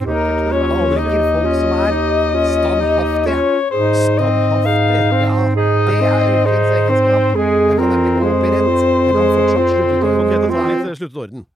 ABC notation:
X:1
M:4/4
L:1/8
Q:1/4=66
K:Ab
V:1 name="Soprano saxophone"
B d e4- e d | c e f z e2 c2 | A B c4- c z |]
V:2 name="Clarinet"
G F G F G F G F | A c A c A c A c | A F A F A F A F |]
V:3 name="Tenor saxophone"
E D E D E D E D | E C E C E C E C | A, C A, C A, C A, C |]
V:4 name="Bass clarinet" clef=bass
E,,6- E,, z | A,,8 | F,,6- F,, z |]